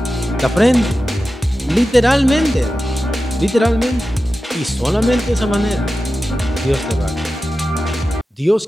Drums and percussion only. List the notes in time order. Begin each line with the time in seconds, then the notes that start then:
0.05 closed hi-hat, open hi-hat
0.22 closed hi-hat
0.39 snare, closed hi-hat
0.48 closed hi-hat
0.57 closed hi-hat
0.65 closed hi-hat
0.74 snare, closed hi-hat
0.82 snare, closed hi-hat
0.91 kick, closed hi-hat
1.08 snare, closed hi-hat
1.17 kick
1.25 snare, closed hi-hat
1.42 kick, closed hi-hat
1.51 closed hi-hat
1.60 closed hi-hat
1.69 snare
1.77 snare, closed hi-hat
1.86 closed hi-hat
1.94 closed hi-hat
2.02 closed hi-hat
2.11 closed hi-hat
2.28 closed hi-hat
2.38 snare
2.45 snare, closed hi-hat
2.54 kick
2.62 closed hi-hat
2.79 closed hi-hat, open hi-hat
2.97 closed hi-hat
3.13 snare, closed hi-hat
3.31 closed hi-hat
3.39 closed hi-hat
3.48 closed hi-hat
3.65 kick, closed hi-hat
3.82 snare, closed hi-hat
3.91 kick
3.99 snare, closed hi-hat
4.17 kick, closed hi-hat
4.26 closed hi-hat
4.34 closed hi-hat
4.43 snare
4.50 snare, closed hi-hat
4.59 closed hi-hat
4.68 closed hi-hat
4.77 closed hi-hat
4.85 closed hi-hat
5.02 closed hi-hat
5.11 snare
5.18 snare, closed hi-hat
5.28 kick
5.37 closed hi-hat
5.53 closed hi-hat, open hi-hat
5.71 closed hi-hat
5.88 snare, closed hi-hat
5.97 closed hi-hat
6.05 closed hi-hat
6.14 closed hi-hat
6.22 closed hi-hat
6.39 kick, snare, closed hi-hat
6.57 snare, closed hi-hat
6.65 kick
6.74 snare, closed hi-hat
6.83 closed hi-hat
6.91 kick, closed hi-hat
7.00 closed hi-hat
7.08 closed hi-hat
7.16 snare
7.25 snare, closed hi-hat
7.33 closed hi-hat
7.42 closed hi-hat
7.51 closed hi-hat
7.59 closed hi-hat
7.77 closed hi-hat
7.85 snare
7.93 snare, closed hi-hat
8.03 kick
8.11 closed hi-hat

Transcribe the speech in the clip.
La frente. Literalmente, hermano. Literalmente. Y solamente de esa manera Dios te va a querer. Dios